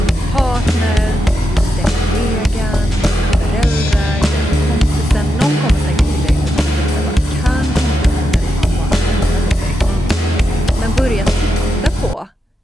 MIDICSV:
0, 0, Header, 1, 3, 480
1, 0, Start_track
1, 0, Tempo, 588813
1, 1034, Time_signature, 4, 2, 24, 8
1, 9891, End_track
2, 0, Start_track
2, 0, Title_t, "Fingered electric bass"
2, 0, Program_c, 0, 33
2, 68, Note_on_c, 0, 28, 91
2, 277, Note_off_c, 0, 28, 0
2, 308, Note_on_c, 0, 28, 86
2, 517, Note_off_c, 0, 28, 0
2, 538, Note_on_c, 0, 40, 93
2, 751, Note_off_c, 0, 40, 0
2, 790, Note_on_c, 0, 28, 85
2, 998, Note_off_c, 0, 28, 0
2, 1034, Note_on_c, 0, 28, 90
2, 1241, Note_off_c, 0, 28, 0
2, 1278, Note_on_c, 0, 28, 80
2, 1483, Note_off_c, 0, 28, 0
2, 1498, Note_on_c, 0, 28, 87
2, 1918, Note_off_c, 0, 28, 0
2, 1997, Note_on_c, 0, 28, 91
2, 2202, Note_off_c, 0, 28, 0
2, 2224, Note_on_c, 0, 28, 86
2, 2435, Note_off_c, 0, 28, 0
2, 2469, Note_on_c, 0, 28, 84
2, 2678, Note_off_c, 0, 28, 0
2, 2715, Note_on_c, 0, 28, 84
2, 2921, Note_off_c, 0, 28, 0
2, 2963, Note_on_c, 0, 38, 91
2, 3166, Note_off_c, 0, 38, 0
2, 3202, Note_on_c, 0, 38, 77
2, 3405, Note_off_c, 0, 38, 0
2, 3434, Note_on_c, 0, 38, 81
2, 3640, Note_off_c, 0, 38, 0
2, 3681, Note_on_c, 0, 38, 81
2, 3884, Note_off_c, 0, 38, 0
2, 3927, Note_on_c, 0, 38, 91
2, 4127, Note_off_c, 0, 38, 0
2, 4163, Note_on_c, 0, 38, 84
2, 4365, Note_off_c, 0, 38, 0
2, 4405, Note_on_c, 0, 50, 88
2, 4606, Note_off_c, 0, 50, 0
2, 4644, Note_on_c, 0, 38, 90
2, 4845, Note_off_c, 0, 38, 0
2, 4884, Note_on_c, 0, 38, 87
2, 5085, Note_off_c, 0, 38, 0
2, 5127, Note_on_c, 0, 38, 84
2, 5327, Note_off_c, 0, 38, 0
2, 5362, Note_on_c, 0, 38, 92
2, 5770, Note_off_c, 0, 38, 0
2, 5843, Note_on_c, 0, 38, 88
2, 6044, Note_off_c, 0, 38, 0
2, 6081, Note_on_c, 0, 38, 91
2, 6283, Note_off_c, 0, 38, 0
2, 6318, Note_on_c, 0, 38, 91
2, 6521, Note_off_c, 0, 38, 0
2, 6560, Note_on_c, 0, 38, 87
2, 6762, Note_off_c, 0, 38, 0
2, 6793, Note_on_c, 0, 28, 95
2, 6998, Note_off_c, 0, 28, 0
2, 7034, Note_on_c, 0, 28, 84
2, 7239, Note_off_c, 0, 28, 0
2, 7263, Note_on_c, 0, 28, 94
2, 7472, Note_off_c, 0, 28, 0
2, 7511, Note_on_c, 0, 28, 87
2, 7717, Note_off_c, 0, 28, 0
2, 7752, Note_on_c, 0, 28, 98
2, 7957, Note_off_c, 0, 28, 0
2, 7993, Note_on_c, 0, 28, 94
2, 8198, Note_off_c, 0, 28, 0
2, 8232, Note_on_c, 0, 40, 96
2, 8437, Note_off_c, 0, 40, 0
2, 8473, Note_on_c, 0, 28, 86
2, 8678, Note_off_c, 0, 28, 0
2, 8709, Note_on_c, 0, 28, 92
2, 8916, Note_off_c, 0, 28, 0
2, 8948, Note_on_c, 0, 28, 78
2, 9156, Note_off_c, 0, 28, 0
2, 9178, Note_on_c, 0, 28, 92
2, 9597, Note_off_c, 0, 28, 0
2, 9667, Note_on_c, 0, 28, 91
2, 9875, Note_off_c, 0, 28, 0
2, 9891, End_track
3, 0, Start_track
3, 0, Title_t, "Drums"
3, 71, Note_on_c, 9, 36, 111
3, 71, Note_on_c, 9, 46, 81
3, 152, Note_off_c, 9, 46, 0
3, 153, Note_off_c, 9, 36, 0
3, 312, Note_on_c, 9, 36, 69
3, 313, Note_on_c, 9, 46, 57
3, 394, Note_off_c, 9, 36, 0
3, 395, Note_off_c, 9, 46, 0
3, 436, Note_on_c, 9, 38, 29
3, 518, Note_off_c, 9, 38, 0
3, 549, Note_on_c, 9, 46, 78
3, 558, Note_on_c, 9, 38, 102
3, 631, Note_off_c, 9, 46, 0
3, 639, Note_off_c, 9, 38, 0
3, 788, Note_on_c, 9, 46, 68
3, 791, Note_on_c, 9, 36, 94
3, 870, Note_off_c, 9, 46, 0
3, 873, Note_off_c, 9, 36, 0
3, 1035, Note_on_c, 9, 36, 112
3, 1036, Note_on_c, 9, 46, 81
3, 1116, Note_off_c, 9, 36, 0
3, 1118, Note_off_c, 9, 46, 0
3, 1277, Note_on_c, 9, 36, 87
3, 1281, Note_on_c, 9, 46, 61
3, 1359, Note_off_c, 9, 36, 0
3, 1362, Note_off_c, 9, 46, 0
3, 1516, Note_on_c, 9, 46, 82
3, 1524, Note_on_c, 9, 38, 103
3, 1597, Note_off_c, 9, 46, 0
3, 1605, Note_off_c, 9, 38, 0
3, 1752, Note_on_c, 9, 46, 54
3, 1834, Note_off_c, 9, 46, 0
3, 1998, Note_on_c, 9, 36, 110
3, 2002, Note_on_c, 9, 46, 75
3, 2079, Note_off_c, 9, 36, 0
3, 2083, Note_off_c, 9, 46, 0
3, 2237, Note_on_c, 9, 46, 55
3, 2318, Note_off_c, 9, 46, 0
3, 2366, Note_on_c, 9, 38, 29
3, 2448, Note_off_c, 9, 38, 0
3, 2475, Note_on_c, 9, 46, 69
3, 2483, Note_on_c, 9, 38, 105
3, 2557, Note_off_c, 9, 46, 0
3, 2565, Note_off_c, 9, 38, 0
3, 2716, Note_on_c, 9, 36, 89
3, 2716, Note_on_c, 9, 46, 55
3, 2797, Note_off_c, 9, 46, 0
3, 2798, Note_off_c, 9, 36, 0
3, 2957, Note_on_c, 9, 49, 97
3, 2959, Note_on_c, 9, 36, 106
3, 3038, Note_off_c, 9, 49, 0
3, 3041, Note_off_c, 9, 36, 0
3, 3201, Note_on_c, 9, 46, 55
3, 3202, Note_on_c, 9, 36, 88
3, 3283, Note_off_c, 9, 36, 0
3, 3283, Note_off_c, 9, 46, 0
3, 3445, Note_on_c, 9, 46, 73
3, 3453, Note_on_c, 9, 38, 105
3, 3526, Note_off_c, 9, 46, 0
3, 3535, Note_off_c, 9, 38, 0
3, 3694, Note_on_c, 9, 46, 55
3, 3776, Note_off_c, 9, 46, 0
3, 3923, Note_on_c, 9, 36, 114
3, 3924, Note_on_c, 9, 46, 79
3, 4005, Note_off_c, 9, 36, 0
3, 4006, Note_off_c, 9, 46, 0
3, 4163, Note_on_c, 9, 36, 72
3, 4163, Note_on_c, 9, 46, 56
3, 4244, Note_off_c, 9, 36, 0
3, 4244, Note_off_c, 9, 46, 0
3, 4408, Note_on_c, 9, 46, 76
3, 4416, Note_on_c, 9, 38, 109
3, 4490, Note_off_c, 9, 46, 0
3, 4498, Note_off_c, 9, 38, 0
3, 4643, Note_on_c, 9, 36, 87
3, 4646, Note_on_c, 9, 46, 64
3, 4724, Note_off_c, 9, 36, 0
3, 4728, Note_off_c, 9, 46, 0
3, 4883, Note_on_c, 9, 36, 105
3, 4883, Note_on_c, 9, 46, 78
3, 4964, Note_off_c, 9, 36, 0
3, 4965, Note_off_c, 9, 46, 0
3, 5124, Note_on_c, 9, 36, 84
3, 5131, Note_on_c, 9, 46, 61
3, 5205, Note_off_c, 9, 36, 0
3, 5212, Note_off_c, 9, 46, 0
3, 5260, Note_on_c, 9, 38, 31
3, 5342, Note_off_c, 9, 38, 0
3, 5362, Note_on_c, 9, 46, 79
3, 5370, Note_on_c, 9, 38, 116
3, 5444, Note_off_c, 9, 46, 0
3, 5452, Note_off_c, 9, 38, 0
3, 5612, Note_on_c, 9, 46, 58
3, 5693, Note_off_c, 9, 46, 0
3, 5843, Note_on_c, 9, 36, 114
3, 5850, Note_on_c, 9, 46, 78
3, 5925, Note_off_c, 9, 36, 0
3, 5932, Note_off_c, 9, 46, 0
3, 6082, Note_on_c, 9, 36, 77
3, 6088, Note_on_c, 9, 46, 55
3, 6163, Note_off_c, 9, 36, 0
3, 6169, Note_off_c, 9, 46, 0
3, 6210, Note_on_c, 9, 38, 30
3, 6292, Note_off_c, 9, 38, 0
3, 6323, Note_on_c, 9, 46, 69
3, 6331, Note_on_c, 9, 38, 96
3, 6405, Note_off_c, 9, 46, 0
3, 6413, Note_off_c, 9, 38, 0
3, 6558, Note_on_c, 9, 36, 91
3, 6559, Note_on_c, 9, 46, 60
3, 6640, Note_off_c, 9, 36, 0
3, 6640, Note_off_c, 9, 46, 0
3, 6794, Note_on_c, 9, 46, 78
3, 6797, Note_on_c, 9, 36, 115
3, 6875, Note_off_c, 9, 46, 0
3, 6879, Note_off_c, 9, 36, 0
3, 7037, Note_on_c, 9, 36, 84
3, 7037, Note_on_c, 9, 46, 58
3, 7118, Note_off_c, 9, 36, 0
3, 7118, Note_off_c, 9, 46, 0
3, 7272, Note_on_c, 9, 46, 75
3, 7280, Note_on_c, 9, 38, 106
3, 7354, Note_off_c, 9, 46, 0
3, 7362, Note_off_c, 9, 38, 0
3, 7517, Note_on_c, 9, 46, 54
3, 7598, Note_off_c, 9, 46, 0
3, 7750, Note_on_c, 9, 46, 77
3, 7753, Note_on_c, 9, 36, 108
3, 7832, Note_off_c, 9, 46, 0
3, 7835, Note_off_c, 9, 36, 0
3, 7993, Note_on_c, 9, 46, 56
3, 7994, Note_on_c, 9, 36, 76
3, 8074, Note_off_c, 9, 46, 0
3, 8075, Note_off_c, 9, 36, 0
3, 8229, Note_on_c, 9, 46, 74
3, 8237, Note_on_c, 9, 38, 105
3, 8310, Note_off_c, 9, 46, 0
3, 8318, Note_off_c, 9, 38, 0
3, 8473, Note_on_c, 9, 36, 90
3, 8473, Note_on_c, 9, 46, 59
3, 8554, Note_off_c, 9, 46, 0
3, 8555, Note_off_c, 9, 36, 0
3, 8704, Note_on_c, 9, 46, 83
3, 8710, Note_on_c, 9, 36, 110
3, 8785, Note_off_c, 9, 46, 0
3, 8792, Note_off_c, 9, 36, 0
3, 8946, Note_on_c, 9, 46, 63
3, 8950, Note_on_c, 9, 36, 89
3, 9028, Note_off_c, 9, 46, 0
3, 9031, Note_off_c, 9, 36, 0
3, 9183, Note_on_c, 9, 46, 85
3, 9191, Note_on_c, 9, 38, 111
3, 9265, Note_off_c, 9, 46, 0
3, 9273, Note_off_c, 9, 38, 0
3, 9425, Note_on_c, 9, 46, 59
3, 9506, Note_off_c, 9, 46, 0
3, 9669, Note_on_c, 9, 46, 79
3, 9670, Note_on_c, 9, 36, 112
3, 9750, Note_off_c, 9, 46, 0
3, 9752, Note_off_c, 9, 36, 0
3, 9891, End_track
0, 0, End_of_file